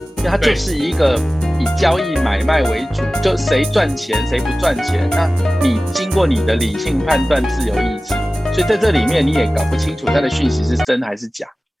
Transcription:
Already playing: steel pan D#5
0.06 shaker
0.17 analog synth bass G#1, nylon-string guitar C4 D#4 G#4, shaker
0.30 shaker
0.42 nylon-string guitar C4 D#4 A#4, shaker
0.55 shaker
0.68 shaker
0.79 nylon-string guitar C4 D#4 G#4, shaker
0.92 analog synth bass D#2, shaker
1.05 nylon-string guitar C4 D#4 G#4, shaker
1.16 analog synth bass D#2, shaker
1.29 shaker
1.41 nylon-string guitar C4 D#4 F4, shaker
1.54 shaker
1.66 steel pan F5, shaker
1.79 nylon-string guitar C4 D#4 F#4, shaker
1.91 shaker
1.99 steel pan D#5
2.04 shaker
2.15 analog synth bass C#2, nylon-string guitar C#4 F4 G#4, steel pan C#5, shaker
2.40 nylon-string guitar C#4 F4 G#4, shaker
2.48 steel pan D#5
2.53 shaker
2.65 steel pan F5, shaker
2.77 nylon-string guitar C#4 F4 A#4, shaker
2.90 analog synth bass G#1
2.98 nylon-string guitar C#4 F4, steel pan C#5
3.02 nylon-string guitar G#4
3.14 analog synth bass G#1, steel pan F5, shaker
3.27 shaker
3.39 nylon-string guitar C#4 F4 G#4
3.47 steel pan D#5
3.52 shaker
3.64 shaker
3.76 nylon-string guitar C#4 F4 G#4, shaker
3.89 shaker
4.02 shaker
4.13 analog synth bass A#1, nylon-string guitar D4 F4 A#4, steel pan A#5, shaker
4.38 nylon-string guitar D4 F4 A#4, shaker
4.45 steel pan G#5
4.51 shaker
4.63 shaker
4.76 nylon-string guitar D4 F4 G#4, steel pan F#5, shaker
4.88 analog synth bass F2, shaker
5.00 nylon-string guitar D4 F4 A#4
5.12 analog synth bass F2, steel pan F5, shaker
5.25 shaker
5.37 nylon-string guitar D4 F4 A#4, shaker
5.45 steel pan D#5
5.50 shaker
5.61 steel pan D5, shaker
5.75 nylon-string guitar D4 F4 A#4, shaker
5.87 shaker
5.95 steel pan D5, shaker
6.11 analog synth bass D#2, nylon-string guitar D#4 F#4 A#4, shaker
6.36 nylon-string guitar D#4 F#4 A#4, shaker
6.48 shaker
6.60 shaker
6.74 nylon-string guitar D#4 F#4 A#4, shaker
6.86 analog synth bass A#1, shaker
6.99 nylon-string guitar D#4 F#4 A#4
7.10 analog synth bass A#1, steel pan A#5, shaker
7.23 shaker
7.35 nylon-string guitar D#4 F#4 C#5, shaker
7.44 steel pan G#5
7.48 shaker
7.60 shaker
7.73 nylon-string guitar D#4 F#4 A#4, shaker
7.77 steel pan F#5
7.98 shaker
8.09 analog synth bass G#1, nylon-string guitar D#4 G#4 C5, steel pan F5, shaker
8.22 shaker
8.33 nylon-string guitar D#4 G#4 D#5, shaker
8.45 steel pan D#5, shaker
8.59 steel pan F5, shaker
8.71 nylon-string guitar D#4 G#4 C5, shaker
8.83 analog synth bass D#2, shaker
8.95 nylon-string guitar D#4 G#4 C5, steel pan F#5, shaker
9.08 analog synth bass D#2, shaker
9.21 shaker
9.33 nylon-string guitar D#4 G#4 A#4, steel pan F5, shaker
9.45 shaker
9.57 steel pan G#5, shaker
9.71 nylon-string guitar D#4 G#4 C5, shaker
9.82 shaker
10.07 analog synth bass D#2, nylon-string guitar D#4 F#4 A#4, steel pan A#4 F5
10.32 analog synth bass D#2
10.45 nylon-string guitar D#4 F#4 G#4
10.80 steel pan D#5 F#5

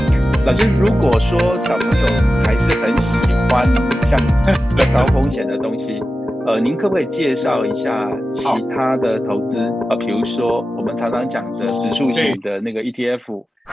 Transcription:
Already playing: harmonium C3 A#3 D#4, tine electric piano C4 G4 A#4 D5
0.08 fingered electric bass C2, alto saxophone A#4, kick, shaker
0.23 shaker
0.33 tine electric piano C4 G4 A#4 D#5, clean electric guitar A4 C5, finger snap, kick, cross-stick, high conga
0.49 fingered electric bass A#1, shaker
0.60 fingered electric bass C2, clean electric guitar G4 A#4, clap, shaker
0.75 high conga, shaker
0.87 fingered electric bass A#1, clean electric guitar A4 C5, high conga, low conga
1.02 shaker
1.10 fingered electric bass A#1, harmonium F3 D4, tine electric piano A#3 A#4 D5, clean electric guitar F4 A#4, kick, low conga, shaker
1.15 tine electric piano F5
1.28 shaker
1.39 clean electric guitar A4 C5, finger snap, cross-stick, high conga
1.54 high conga, shaker
1.65 alto saxophone A#4, clean electric guitar D5 F5, low conga, shaker
1.80 finger snap, cross-stick, high conga, shaker
1.92 fingered electric bass A#1, clean electric guitar A#4 D5, alto saxophone C5, kick, low conga, shaker
2.07 finger snap, cross-stick, high conga, shaker
2.18 fingered electric bass C2, alto saxophone A#4, kick, shaker
2.33 shaker
2.44 clean electric guitar A4 C5, finger snap, kick, cross-stick, high conga
2.60 fingered electric bass A#1, shaker
2.71 clean electric guitar F4 A#4, clap, shaker
2.86 high conga, shaker
2.97 fingered electric bass A1, clean electric guitar A4 C5, high conga, low conga
3.12 alto saxophone A#4, shaker
3.21 fingered electric bass A#1, tine electric piano A#3 A#4 C5, clean electric guitar A#4, kick, low conga, shaker
3.25 clean electric guitar F4, tine electric piano F5
3.31 tine electric piano D5
3.39 shaker
3.50 clean electric guitar A4 C5, finger snap, cross-stick, open hi-hat, high conga
3.65 kick, high conga, shaker
3.76 clean electric guitar D5 F5, low conga, shaker
3.91 finger snap, cross-stick, high conga, shaker
4.02 fingered electric bass D2, clean electric guitar A#4 D5, kick, low conga, shaker
4.17 finger snap, cross-stick, high conga, shaker
4.29 fingered electric bass C2, kick, shaker
4.44 shaker
4.55 clean electric guitar A#4 D5, finger snap, kick, cross-stick, high conga
4.70 fingered electric bass A#1, shaker
4.81 fingered electric bass C2, clean electric guitar F4 C5, finger snap, cross-stick, clap, shaker
4.96 high conga, shaker
5.07 fingered electric bass A#1, clean electric guitar G4 A#4, kick, high conga, low conga, shaker
5.23 shaker
5.31 harmonium C3 A#3 D#4, tine electric piano C4 G4 A#4
5.36 tine electric piano D5
5.43 tine electric piano D#5
5.60 finger snap, cross-stick
5.75 shaker
5.86 shaker
6.01 finger snap, cross-stick
6.13 shaker
6.28 finger snap, cross-stick, shaker
6.39 alto saxophone G4, shaker
6.65 finger snap, cross-stick
6.81 shaker
6.92 alto saxophone A#4, finger snap, cross-stick
7.18 shaker
7.33 shaker
7.42 tine electric piano C4 G4 A#4, shaker
7.47 tine electric piano D#5
7.71 finger snap, cross-stick
7.86 shaker
7.96 alto saxophone G4, shaker
8.12 finger snap, cross-stick
8.23 shaker
8.38 finger snap, cross-stick
8.50 alto saxophone F4, shaker
8.76 alto saxophone G4, finger snap, cross-stick
8.91 shaker
9.01 tine electric piano C4 G4 A#4 D#5, finger snap, cross-stick, shaker
9.28 shaker
9.44 shaker
9.52 harmonium A#2 F3 D4, tine electric piano A#3 A#4 D5, shaker
9.57 tine electric piano F5
9.81 finger snap, cross-stick
9.96 shaker
10.07 shaker
10.23 finger snap, cross-stick
10.34 shaker
10.49 finger snap, cross-stick, shaker
10.60 shaker
10.86 finger snap, cross-stick, shaker
11.02 shaker
11.13 finger snap, cross-stick, shaker
11.39 shaker
11.54 shaker
11.63 tine electric piano A#3 A#4 D5, shaker
11.68 tine electric piano G5
11.92 finger snap, cross-stick, shaker
12.07 shaker
12.18 shaker

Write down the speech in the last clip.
老师，如果说小朋友还是很喜欢像比较高风险的东西，呃，您可不可以介绍一下其他的投资啊？比如说我们常常讲的指数型的那个 ETF，